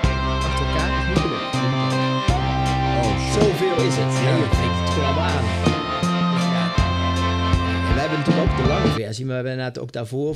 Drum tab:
HH |x-x-x-x-x-x-|x-x-x-x-x-x-|x-x-x-x-x-x-|x-x-x-------|
SD |------o-----|------o-----|------o-----|--------o--o|
FT |------------|------------|------------|----------o-|
BD |o-----------|o-----------|o-----------|o---o-o--o--|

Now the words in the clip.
Achter elkaar is niet gelukt in een weekend. Wauw. Oh shit. Zoveel is het. Ja. En je flikt het gewoon allemaal aan. Ja. Dus ja, ja, en we hebben natuurlijk ook de lange versie, maar we hebben inderdaad ook daarvoor